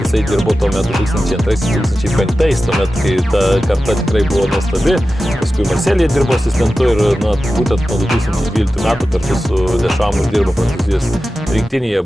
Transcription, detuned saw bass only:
0.27 A#1
0.72 A#1
1.17 F1
1.62 A#1
2.06 A#1
2.51 A#1
2.96 C#2
3.41 A#1
3.85 A#1
4.30 A#1
4.75 F1
5.20 A#1
5.65 A#1
6.09 A#1
6.54 C#2
6.99 A#1
7.44 A#1
7.88 A#1
8.33 F1
8.78 A#1
9.23 A#1
9.67 A#1
10.12 C#2
10.57 A#1
11.02 A#1
11.47 A#1

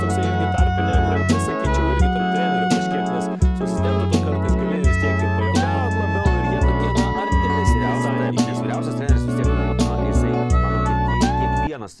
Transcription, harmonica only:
Already playing: E5
0.09 F#5
1.16 E5
1.32 C#5
1.67 B4
2.02 F#5
4.86 E5
5.21 A5
5.41 B5
5.57 A5
6.64 B5
6.98 B5
10.52 E5
10.88 A5
11.08 B5
11.23 A5

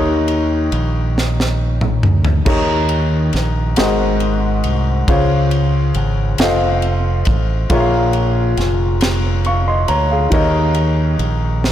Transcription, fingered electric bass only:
Already playing: D#2
0.72 A#1
2.03 D2
2.46 D#2
3.34 A#1
3.78 G#1
4.65 C2
5.08 C#2
5.95 G#1
6.39 F1
7.27 A1
7.70 A#1
8.57 F1
9.89 D2
10.32 D#2
11.19 A#1

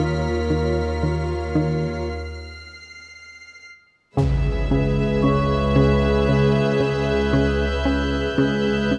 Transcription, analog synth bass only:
Already playing: D#3
0.50 D#3
1.03 D#3
1.55 D#3
4.17 C#3
4.71 C#3
5.24 C#3
5.76 C#3
6.29 C#3
6.80 C#3
7.33 C#3
7.85 C#4
8.38 C#3
8.91 C#3

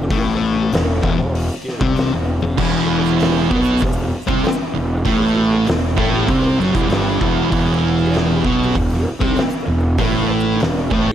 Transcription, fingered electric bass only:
0.11 A1
0.72 E1
1.03 E1
1.18 E1
1.81 C2
2.11 E1
2.42 E1
2.58 E1
3.52 B1
3.82 E1
4.29 C2
4.74 E1
5.06 A1
5.67 E1
5.98 A1
6.28 C2
6.58 F#1
6.75 E1
6.91 G1
7.21 E1
7.52 E1
8.45 B1
8.75 E1
9.21 C2
9.68 E1
9.99 A1
10.61 E1
10.92 A1

